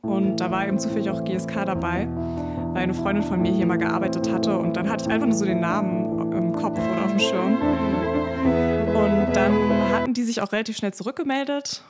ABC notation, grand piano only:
X:1
M:4/4
L:1/8
Q:1/4=144
K:Am
V:1 name="Grand piano"
A,, E, E C A,, E, E C | E,, B,, E D E,, B,, E D | A,, E, E C A,, E, E C | A,, E, E D A,, E, E D |
A,,2 [CEA]2 E,,2 [CEA]2 | E,,2 [B,EB]2 B,,2 [B,EB]2 |]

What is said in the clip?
Und da war eben zufällig auch GSK dabei, weil eine Freundin von mir hier mal gearbeitet hatte. Und dann hatte ich einfach nur so den Namen im Kopf oder auf dem Schirm. Mhm. Und dann hatten die sich auch relativ schnell zurückgemeldet.